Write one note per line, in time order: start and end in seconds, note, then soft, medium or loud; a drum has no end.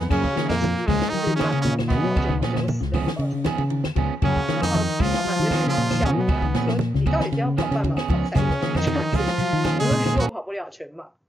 0.09 0.23 F#2 loud
0.09 0.47 C#3 medium
0.09 0.48 C#3 medium
0.09 0.26 F3 medium
0.09 0.26 A#3 medium
0.09 0.27 C#4 medium
0.09 0.47 C#4 medium
0.09 0.27 G#4 medium
0.09 muted clean electric guitar stroke medium
0.09 kick loud
0.09 crash loud
0.09 claves medium
0.24 kick medium
0.36 0.56 D#3 medium
0.36 0.52 F3 medium
0.36 0.52 A#3 medium
0.36 0.52 C#4 medium
0.36 0.53 G#4 medium
0.36 muted fingered electric bass stroke soft
0.36 snare medium
0.36 ride bell medium
0.48 0.74 F2 medium
0.48 0.84 A#2 medium
0.48 0.89 A#2 medium
0.48 0.88 A#3 loud
0.48 snare medium
0.48 claves medium
0.61 0.81 F3 medium
0.61 ride bell soft
0.61 high conga loud
0.76 snare soft
0.85 1.00 C#2 loud
0.85 1.12 G#2 medium
0.85 1.13 G#2 medium
0.85 1.04 F3 medium
0.85 1.11 G#3 loud
0.85 1.07 G#3 medium
0.85 1.04 A#3 medium
0.85 1.04 C#4 medium
0.85 kick medium
0.85 open hi-hat medium
0.85 claves medium
0.89 1.04 G#4 medium
0.89 high conga medium
0.89 low conga medium
1.01 snare medium
1.01 ride bell medium
1.09 1.38 D#3 loud
1.09 1.36 D#3 loud
1.09 1.35 D#4 loud
1.09 muted fingered electric bass stroke soft
1.14 1.24 F#3 medium
1.14 ride bell medium
1.27 1.51 D#3 medium
1.27 1.46 F3 medium
1.35 1.61 C#3 medium
1.35 1.62 C#3 medium
1.35 1.52 F3 medium
1.35 1.61 C#4 loud
1.35 snare medium
1.35 ride bell medium
1.35 claves medium
1.40 1.52 A#3 medium
1.40 1.52 C#4 medium
1.40 1.51 G#4 medium
1.40 high conga loud
1.52 1.72 C#3 medium
1.52 1.68 A#3 soft
1.52 1.68 C#4 soft
1.52 1.67 G#4 medium
1.52 ride bell medium
1.62 2.04 A#2 medium
1.62 1.74 C#3 medium
1.62 1.77 C#3 medium
1.62 1.74 C#4 loud
1.62 snare soft
1.62 ride bell medium
1.67 high conga medium
1.78 1.97 D#3 medium
1.78 snare medium
1.78 high conga medium
1.78 claves medium
1.88 2.38 B2 medium
1.88 2.07 F3 medium
1.88 2.07 A#3 medium
1.88 2.37 B3 medium
1.88 2.07 C#4 medium
1.88 2.07 G#4 medium
1.88 kick medium
1.88 snare soft
1.88 ride bell medium
1.88 high conga medium
1.88 low conga medium
2.03 2.23 B2 medium
2.03 2.15 F#3 medium
2.16 2.41 C#2 loud
2.16 2.32 F3 medium
2.16 2.33 B3 medium
2.16 2.33 C#4 medium
2.16 2.33 G#4 medium
2.16 kick loud
2.16 ride bell medium
2.16 claves medium
2.29 2.49 D#3 medium
2.29 kick medium
2.41 2.79 A#2 medium
2.41 2.58 F3 medium
2.41 2.58 B3 medium
2.41 2.59 C#4 medium
2.41 2.59 G#4 medium
2.41 snare medium
2.41 ride bell medium
2.54 2.74 F3 medium
2.54 snare medium
2.54 high conga medium
2.54 claves medium
2.68 ride bell medium
2.68 high conga loud
2.81 3.05 C#2 loud
2.81 3.00 C#3 medium
2.81 snare soft
2.94 3.10 F3 medium
2.94 3.10 B3 medium
2.94 3.10 C#4 medium
2.94 3.10 G#4 medium
2.94 kick medium
2.94 open hi-hat medium
2.94 high conga medium
2.94 low conga medium
2.94 claves medium
3.06 3.26 D#3 medium
3.06 snare medium
3.19 3.43 C#3 loud
3.19 ride bell medium
3.32 3.42 C#3 medium
3.44 3.64 D#3 medium
3.44 3.61 F3 medium
3.44 3.62 B3 medium
3.44 3.62 C#4 medium
3.44 3.62 G#4 medium
3.44 snare medium
3.44 ride bell medium
3.44 high conga loud
3.44 low conga medium
3.44 claves medium
3.58 3.83 C#3 medium
3.58 ride bell medium
3.70 3.90 D#3 medium
3.70 ride bell medium
3.84 snare medium
3.84 high conga medium
3.84 claves medium
3.95 4.09 C#2 loud
3.95 4.15 F3 medium
3.95 4.13 F3 medium
3.95 4.13 B3 medium
3.95 4.13 C#4 medium
3.95 4.13 G#4 medium
3.95 kick medium
3.95 ride bell medium
3.95 low conga medium
4.22 4.35 F#2 loud
4.22 4.42 C#3 loud
4.22 4.60 C#3 medium
4.22 4.39 F3 medium
4.22 4.39 A#3 medium
4.22 4.39 C#4 medium
4.22 4.60 C#4 loud
4.22 4.39 G#4 medium
4.22 kick loud
4.22 ride bell medium
4.22 low conga medium
4.22 claves medium
4.36 kick medium
4.48 4.68 D#3 medium
4.48 4.64 F3 medium
4.48 4.64 A#3 medium
4.48 4.64 C#4 medium
4.48 4.65 G#4 medium
4.48 muted fingered electric bass stroke soft
4.48 snare medium
4.48 ride bell medium
4.62 4.86 F2 medium
4.62 4.98 D#3 medium
4.62 5.05 D#3 medium
4.62 5.03 D#4 loud
4.62 snare medium
4.62 claves medium
4.74 4.94 F3 medium
4.74 snare soft
4.74 ride bell medium
4.74 high conga loud
4.89 snare soft
4.99 5.13 C#2 medium
4.99 5.16 F3 medium
4.99 5.66 F3 loud
4.99 5.67 F3 medium
4.99 5.19 G#3 medium
4.99 5.16 A#3 medium
4.99 5.16 C#4 medium
4.99 5.66 F4 loud
4.99 5.17 G#4 medium
4.99 kick medium
4.99 open hi-hat medium
4.99 high conga medium
4.99 low conga medium
4.99 claves medium
5.14 snare medium
5.14 ride bell medium
5.25 5.35 F#3 medium
5.25 muted fingered electric bass stroke soft
5.25 ride bell medium
5.39 5.64 D#3 medium
5.39 5.58 F3 medium
5.51 5.65 F3 medium
5.51 5.65 A#3 medium
5.51 5.65 C#4 medium
5.51 5.64 G#4 medium
5.51 snare medium
5.51 ride bell soft
5.51 high conga loud
5.51 low conga medium
5.51 claves medium
5.65 5.85 C#3 medium
5.65 6.02 F3 medium
5.65 5.81 A#3 soft
5.65 5.80 C#4 medium
5.65 6.03 F4 loud
5.65 5.80 G#4 medium
5.65 snare soft
5.65 ride bell medium
5.77 6.17 A#2 medium
5.77 ride bell medium
5.90 6.11 D#3 medium
5.90 snare medium
5.90 high conga medium
5.90 claves medium
6.02 6.11 C#3 medium
6.02 6.19 F3 medium
6.02 6.19 A#3 medium
6.02 6.19 C#4 medium
6.02 6.11 C#4 medium
6.02 6.20 G#4 medium
6.02 kick medium
6.02 ride bell medium
6.02 high conga medium
6.02 low conga medium
6.06 6.12 C#3 medium
6.16 6.36 B2 medium
6.16 6.65 B2 medium
6.16 6.67 B2 medium
6.16 6.28 F#3 medium
6.16 6.66 B3 medium
6.28 6.53 C#2 loud
6.28 6.45 F3 medium
6.28 6.45 B3 medium
6.28 6.45 C#4 medium
6.28 6.45 G#4 medium
6.28 kick loud
6.28 ride bell medium
6.28 low conga medium
6.28 claves medium
6.41 6.61 D#3 medium
6.41 kick medium
6.54 6.91 A#2 loud
6.54 6.71 F3 medium
6.54 6.71 B3 medium
6.54 6.71 C#4 medium
6.54 6.71 G#4 medium
6.54 snare medium
6.54 ride bell medium
6.67 6.87 F3 medium
6.67 snare medium
6.67 claves medium
6.79 snare soft
6.79 ride bell medium
6.79 high conga loud
6.94 7.18 C#2 medium
6.94 7.14 C#3 medium
6.94 snare soft
7.06 7.22 F3 medium
7.06 7.23 B3 medium
7.06 7.23 C#4 medium
7.06 7.23 G#4 medium
7.06 kick medium
7.06 ride bell medium
7.06 high conga medium
7.06 low conga medium
7.06 claves medium
7.19 7.39 D#3 medium
7.19 snare medium
7.32 7.56 C#3 medium
7.32 snare soft
7.32 ride bell medium
7.45 7.54 C#3 medium
7.57 7.77 D#3 medium
7.57 7.74 F3 medium
7.57 7.74 B3 medium
7.57 7.74 C#4 medium
7.57 7.74 G#4 medium
7.57 snare medium
7.57 ride bell medium
7.57 high conga loud
7.57 low conga medium
7.57 claves medium
7.71 7.96 C#3 medium
7.71 snare soft
7.71 ride bell medium
7.84 8.03 D#3 medium
7.84 kick medium
7.84 ride bell medium
7.84 high conga medium
7.96 8.09 B3 soft
7.96 8.09 C#4 medium
7.96 8.09 G#4 medium
7.96 snare medium
7.96 high conga medium
7.96 claves medium
8.08 8.22 C#2 loud
8.08 8.26 F3 medium
8.08 8.30 F3 medium
8.08 8.26 B3 medium
8.08 8.26 C#4 medium
8.08 8.26 G#4 medium
8.08 kick medium
8.08 ride bell medium
8.08 low conga medium
8.24 snare soft
8.34 8.48 F#2 loud
8.34 8.54 C#3 loud
8.34 8.73 C#3 medium
8.34 8.80 C#3 medium
8.34 8.51 F3 medium
8.34 8.51 A#3 medium
8.34 8.52 C#4 medium
8.34 8.78 C#4 medium
8.34 8.52 G#4 medium
8.34 kick loud
8.34 snare soft
8.34 ride bell medium
8.34 claves medium
8.34 shekere medium
8.49 kick medium
8.49 snare soft
8.61 8.81 D#3 medium
8.61 8.77 F3 medium
8.61 8.77 A#3 medium
8.61 8.77 C#4 medium
8.61 8.78 G#4 medium
8.61 muted fingered electric bass stroke soft
8.61 snare medium
8.61 ride bell medium
8.61 shekere soft
8.75 8.99 F2 medium
8.75 9.14 D#3 medium
8.75 9.18 D#3 medium
8.75 9.17 D#4 medium
8.75 snare medium
8.75 high conga medium
8.75 claves medium
8.87 9.06 F3 medium
8.87 ride bell medium
8.87 high conga loud
8.87 shekere medium
9.12 9.26 C#2 medium
9.12 9.29 F3 medium
9.12 9.79 F3 medium
9.12 9.33 G#3 medium
9.12 9.29 A#3 medium
9.12 9.29 C#4 medium
9.12 9.79 F4 loud
9.12 9.29 G#4 medium
9.12 kick medium
9.12 open hi-hat medium
9.12 high conga medium
9.12 low conga medium
9.12 claves medium
9.12 shekere soft
9.17 9.80 F3 medium
9.27 snare medium
9.27 ride bell medium
9.38 9.50 F#3 medium
9.38 muted fingered electric bass stroke soft
9.38 ride bell medium
9.38 shekere medium
9.53 9.77 D#3 medium
9.53 9.73 F3 medium
9.64 9.78 F3 medium
9.64 9.78 A#3 medium
9.64 9.78 C#4 medium
9.64 9.77 G#4 medium
9.64 snare medium
9.64 ride bell soft
9.64 high conga loud
9.64 low conga medium
9.64 claves medium
9.64 shekere soft
9.78 9.99 C#3 medium
9.78 9.94 A#3 soft
9.78 9.94 C#4 soft
9.78 9.93 G#4 medium
9.78 10.15 G#4 loud
9.78 snare soft
9.78 ride bell medium
9.82 10.16 G#3 loud
9.82 10.16 G#3 medium
9.91 10.29 A#2 loud
9.91 ride bell medium
9.91 shekere medium
10.04 10.24 D#3 medium
10.04 10.15 A#3 soft
10.04 10.16 C#4 soft
10.04 10.16 G#4 medium
10.04 snare medium
10.04 high conga medium
10.04 claves medium
10.16 10.29 F3 medium
10.16 10.25 F#3 medium
10.16 10.29 A#3 medium
10.16 10.29 C#4 medium
10.16 10.25 F#4 medium
10.16 10.29 G#4 medium
10.16 kick medium
10.16 snare soft
10.16 ride bell medium
10.16 low conga medium
10.16 shekere soft